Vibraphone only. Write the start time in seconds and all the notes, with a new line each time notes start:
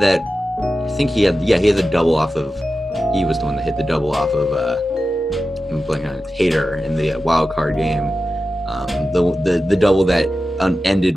Already playing: G#5
0.26 F#5
0.62 D#5
1.80 C#5
2.61 D#5
2.92 E5
2.96 F5
3.76 C#5
4.18 C5
4.97 A#4
5.36 C#5
6.54 C#5
7.34 D#5
7.74 F5
8.92 D#5
9.76 A#4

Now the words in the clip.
that. I think he had yeah he had the double off of. He was the one that hit the double off of. uh I'm blanking on Hader in the uh, wild card game. Um, the the the double that ended